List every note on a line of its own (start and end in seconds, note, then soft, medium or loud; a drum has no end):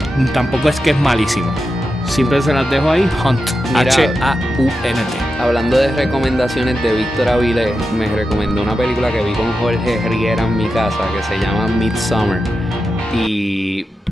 0.00 0.88 C2 medium
0.00 0.52 D#3 medium
0.00 0.25 D#3 medium
0.00 0.28 G3 medium
0.00 0.52 A#3 medium
0.00 0.25 A#3 medium
0.00 0.27 G4 medium
0.00 0.26 A#4 medium
0.00 0.50 G5 medium
0.00 kick loud
0.00 floor tom medium
0.26 0.51 D#3 medium
0.26 0.53 G3 medium
0.26 0.51 A#3 medium
0.26 0.54 G4 medium
0.26 0.55 A#4 medium
0.40 floor tom medium
0.52 0.77 D#3 medium
0.52 0.81 G3 medium
0.52 1.05 A#3 medium
0.52 0.77 A#3 medium
0.52 0.77 D#4 medium
0.52 0.79 G4 medium
0.52 0.78 A#4 medium
0.52 0.90 D#5 medium
0.66 floor tom medium
0.78 1.03 D#3 medium
0.78 1.05 G3 soft
0.78 1.03 A#3 medium
0.78 1.03 D#4 medium
0.78 1.06 G4 medium
0.78 1.06 A#4 medium
0.92 mid tom medium
1.04 1.48 A#1 medium
1.04 1.54 A#2 medium
1.04 1.28 A#2 medium
1.04 1.32 D3 medium
1.04 1.55 F3 medium
1.04 1.28 F3 medium
1.04 1.31 G3 medium
1.04 1.29 A#3 loud
1.04 1.30 G4 medium
1.04 1.30 A#4 medium
1.04 1.54 D5 medium
1.04 kick medium
1.04 floor tom medium
1.29 1.53 A#2 medium
1.29 1.55 D3 medium
1.29 1.54 F3 medium
1.29 1.56 G3 medium
1.29 1.57 G4 medium
1.29 1.57 A#4 medium
1.43 floor tom medium
1.55 2.00 A#1 medium
1.55 2.60 A#2 medium
1.55 1.80 A#2 medium
1.55 2.34 D3 medium
1.55 2.60 F3 medium
1.55 1.80 F3 medium
1.55 2.35 G3 medium
1.55 2.34 G4 medium
1.55 2.33 A#4 medium
1.55 2.05 D#5 medium
1.55 kick medium
1.55 snare medium
1.82 2.06 A#2 medium
1.82 2.06 F3 medium
1.82 floor tom medium
1.82 mid tom medium
2.08 2.30 A#1 medium
2.08 2.32 A#2 medium
2.08 2.32 F3 medium
2.08 2.49 D5 medium
2.08 kick loud
2.08 floor tom medium
2.33 3.01 F2 medium
2.33 2.58 A#2 medium
2.33 2.58 D3 medium
2.33 2.58 F3 medium
2.33 2.60 G3 medium
2.33 2.61 G4 medium
2.33 2.62 A#4 medium
2.47 2.85 F5 loud
2.47 floor tom medium
2.60 2.84 A#2 medium
2.60 2.87 D3 medium
2.60 2.85 F3 medium
2.60 2.87 G3 medium
2.60 2.85 A#3 loud
2.60 2.86 G4 medium
2.60 2.85 A#4 medium
2.73 floor tom medium
2.85 3.11 A#2 medium
2.85 3.11 D3 soft
2.85 3.11 F3 medium
2.85 3.13 G3 medium
2.85 3.11 A#3 medium
2.85 3.13 G4 medium
2.85 3.13 A#4 medium
2.85 3.41 G5 medium
2.99 mid tom medium
3.12 3.34 A#1 loud
3.12 3.62 A#2 medium
3.12 3.36 A#2 medium
3.12 3.39 D3 medium
3.12 3.63 F3 medium
3.12 3.36 F3 medium
3.12 3.39 G3 medium
3.12 3.38 G4 medium
3.12 3.37 A#4 medium
3.12 kick medium
3.12 floor tom medium
3.37 3.62 A#2 medium
3.37 3.63 D3 medium
3.37 3.62 F3 medium
3.37 3.65 G3 medium
3.37 3.65 G4 medium
3.37 3.66 A#4 medium
3.37 3.60 F5 medium
3.37 floor tom medium
3.51 floor tom medium
3.63 4.08 A#1 medium
3.63 4.68 A#2 medium
3.63 3.88 A#2 medium
3.63 4.42 D3 medium
3.63 3.88 F3 medium
3.63 4.68 F3 medium
3.63 4.42 G3 medium
3.63 4.41 G4 medium
3.63 4.40 A#4 medium
3.63 4.13 A5 medium
3.63 snare medium
3.90 4.14 A#2 medium
3.90 4.14 F3 medium
3.90 floor tom medium
3.90 mid tom medium
4.16 5.04 G1 medium
4.16 4.39 A#2 medium
4.16 4.40 F3 medium
4.16 4.65 A#5 loud
4.16 kick medium
4.16 floor tom medium
4.41 4.66 A#2 medium
4.41 4.65 D3 medium
4.41 4.66 F3 medium
4.41 4.67 G3 medium
4.41 4.68 G4 medium
4.41 4.69 A#4 medium
4.41 floor tom medium
4.55 floor tom medium
4.55 mid tom medium
4.66 4.92 A#2 medium
4.66 4.94 D3 medium
4.66 4.93 F3 loud
4.66 4.94 G3 medium
4.66 4.93 A#3 loud
4.66 4.93 G4 medium
4.66 4.92 A#4 medium
4.66 5.05 G5 medium
4.66 snare soft
4.92 5.18 A#2 medium
4.92 5.19 D3 soft
4.92 5.19 F3 medium
4.92 5.20 G3 medium
4.92 5.19 A#3 medium
4.92 5.21 G4 medium
4.92 5.21 A#4 medium
4.92 snare medium
5.07 snare medium
5.19 5.64 D#2 medium
5.19 5.71 D#3 medium
5.19 5.44 D#3 medium
5.19 5.47 G3 medium
5.19 5.71 A#3 medium
5.19 5.45 A#3 medium
5.19 5.45 D#4 medium
5.19 5.46 G4 medium
5.19 5.45 A#4 medium
5.19 5.57 G5 loud
5.19 kick medium
5.19 floor tom medium
5.45 5.69 D#3 medium
5.45 5.72 G3 medium
5.45 5.69 A#3 medium
5.45 5.73 G4 medium
5.45 5.73 A#4 medium
5.57 5.71 A5 medium
5.57 floor tom medium
5.71 6.16 D#2 loud
5.71 6.75 D#3 medium
5.71 5.95 D#3 medium
5.71 6.51 G3 medium
5.71 6.74 A#3 medium
5.71 5.95 A#3 medium
5.71 6.50 G4 medium
5.71 6.48 A#4 medium
5.71 6.23 G5 medium
5.71 kick medium
5.71 snare medium
5.98 6.21 D#3 medium
5.98 6.21 A#3 medium
5.98 floor tom medium
5.98 mid tom medium
6.23 6.46 D#2 medium
6.23 6.47 D#3 medium
6.23 6.47 A#3 medium
6.23 6.76 G5 medium
6.23 kick loud
6.23 floor tom medium
6.49 7.15 A#1 medium
6.49 6.73 D#3 medium
6.49 6.75 G3 medium
6.49 6.73 A#3 medium
6.49 6.76 G4 medium
6.49 6.77 A#4 medium
6.63 floor tom medium
6.75 7.00 D#3 medium
6.75 7.04 G3 medium
6.75 7.27 A#3 medium
6.75 7.00 A#3 loud
6.75 7.00 D#4 loud
6.75 7.03 G4 medium
6.75 7.01 A#4 medium
6.75 7.24 A5 medium
6.89 floor tom medium
7.01 7.26 D#3 medium
7.01 7.28 G3 soft
7.01 7.26 A#3 medium
7.01 7.26 D#4 loud
7.01 7.29 G4 medium
7.01 7.29 A#4 medium
7.15 mid tom medium
7.27 7.49 D#2 loud
7.27 7.51 D#3 medium
7.27 7.77 D#3 medium
7.27 7.55 G3 medium
7.27 7.79 A#3 medium
7.27 7.51 A#3 medium
7.27 7.54 G4 medium
7.27 7.53 A#4 medium
7.27 7.63 G5 medium
7.27 kick medium
7.27 floor tom medium
7.53 7.77 D#3 medium
7.53 7.80 G3 medium
7.53 7.77 A#3 medium
7.53 7.81 G4 medium
7.53 7.81 A#4 medium
7.66 7.77 D#5 medium
7.66 floor tom medium
7.79 8.23 D#2 medium
7.79 8.83 D#3 medium
7.79 8.03 D#3 medium
7.79 8.60 G3 medium
7.79 8.82 A#3 medium
7.79 8.03 A#3 medium
7.79 8.58 G4 medium
7.79 8.57 A#4 medium
7.79 9.05 D#5 medium
7.79 kick medium
7.79 snare medium
8.06 8.29 D#3 medium
8.06 8.29 A#3 medium
8.06 floor tom medium
8.06 mid tom medium
8.31 9.18 C2 medium
8.31 8.55 D#3 medium
8.31 8.55 A#3 medium
8.31 kick loud
8.31 floor tom medium
8.57 8.80 D#3 medium
8.57 8.83 G3 medium
8.57 8.81 A#3 medium
8.57 8.84 G4 medium
8.57 8.84 A#4 medium
8.70 floor tom medium
8.82 9.07 D#3 medium
8.82 9.11 G3 medium
8.82 9.35 A#3 medium
8.82 9.08 A#3 medium
8.82 9.08 D#4 loud
8.82 9.10 G4 medium
8.82 9.08 A#4 medium
8.96 floor tom medium
9.08 9.33 D#3 medium
9.08 9.36 G3 medium
9.08 9.34 A#3 medium
9.08 9.34 D#4 medium
9.08 9.36 G4 soft
9.08 9.37 A#4 medium
9.21 mid tom medium
9.34 9.78 A#1 medium
9.34 9.85 A#2 medium
9.34 9.59 A#2 medium
9.34 9.61 D3 medium
9.34 9.85 F3 medium
9.34 9.60 F3 medium
9.34 9.61 G3 loud
9.34 9.60 A#3 loud
9.34 9.60 G4 medium
9.34 9.86 A#4 medium
9.34 9.59 A#4 medium
9.34 kick medium
9.34 floor tom medium
9.59 9.84 A#2 medium
9.59 9.85 D3 medium
9.59 9.84 F3 medium
9.59 9.86 G3 medium
9.59 9.87 G4 medium
9.59 9.87 A#4 medium
9.73 floor tom medium
9.85 10.30 A#1 loud
9.85 10.89 A#2 medium
9.85 10.10 A#2 medium
9.85 10.65 D3 medium
9.85 10.90 F3 medium
9.85 10.10 F3 medium
9.85 10.65 G3 medium
9.85 10.64 G4 medium
9.85 10.63 A#4 loud
9.85 10.38 C5 medium
9.85 kick medium
9.85 snare medium
10.12 10.36 A#2 medium
10.12 10.36 F3 medium
10.12 floor tom medium
10.12 mid tom medium
10.38 10.60 A#1 medium
10.38 10.62 A#2 medium
10.38 10.62 F3 medium
10.38 10.62 A#4 medium
10.38 kick loud
10.38 floor tom medium
10.63 11.30 F2 medium
10.63 10.88 A#2 medium
10.63 10.88 D3 medium
10.63 10.88 F3 medium
10.63 10.90 G3 medium
10.63 10.91 G4 medium
10.63 10.92 A#4 medium
10.63 11.17 D5 loud
10.77 floor tom medium
10.89 11.15 A#2 medium
10.89 11.17 D3 medium
10.89 11.15 F3 loud
10.89 11.17 G3 medium
10.89 11.15 A#3 medium
10.89 11.16 G4 medium
10.89 11.15 A#4 medium
11.03 floor tom medium
11.16 11.41 A#2 medium
11.16 11.41 D3 soft
11.16 11.41 F3 medium
11.16 11.42 G3 medium
11.16 11.41 A#3 medium
11.16 11.42 G4 medium
11.16 11.43 A#4 medium
11.16 12.94 G5 medium
11.29 mid tom medium
11.41 11.63 A#1 loud
11.41 11.92 A#2 medium
11.41 11.65 A#2 medium
11.41 11.69 D3 medium
11.41 11.92 F3 medium
11.41 11.66 F3 medium
11.41 11.68 G3 medium
11.41 11.67 G4 loud
11.41 11.66 A#4 medium
11.41 kick loud
11.41 floor tom medium
11.67 11.91 A#2 medium
11.67 11.93 D3 medium
11.67 11.91 F3 medium
11.67 11.94 G3 medium
11.67 11.94 G4 medium
11.67 11.95 A#4 medium
11.67 floor tom medium
11.81 floor tom medium
11.93 12.38 A#1 medium
11.93 12.97 A#2 medium
11.93 12.17 A#2 medium
11.93 12.72 D3 loud
11.93 12.97 F3 medium
11.93 12.17 F3 medium
11.93 12.72 G3 medium
11.93 12.71 G4 medium
11.93 12.70 A#4 medium
11.93 snare medium
12.20 12.43 A#2 medium
12.20 12.44 F3 medium
12.20 floor tom medium
12.20 mid tom medium
12.45 13.27 G1 medium
12.45 12.69 A#2 medium
12.45 12.70 F3 medium
12.45 kick loud
12.45 floor tom medium
12.71 12.96 A#2 medium
12.71 12.95 D3 medium
12.71 12.96 F3 medium
12.71 12.96 G3 medium
12.71 12.97 G4 medium
12.71 12.98 A#4 medium
12.71 floor tom medium
12.85 floor tom medium
12.85 mid tom medium
12.96 13.22 A#2 medium
12.96 13.24 D3 medium
12.96 13.23 F3 loud
12.96 13.23 G3 medium
12.96 13.23 A#3 medium
12.96 13.23 G4 medium
12.96 13.22 A#4 medium
13.11 floor tom medium
13.23 13.27 A#2 medium
13.23 13.27 G4 medium
13.23 13.27 A#4 medium
13.23 mid tom medium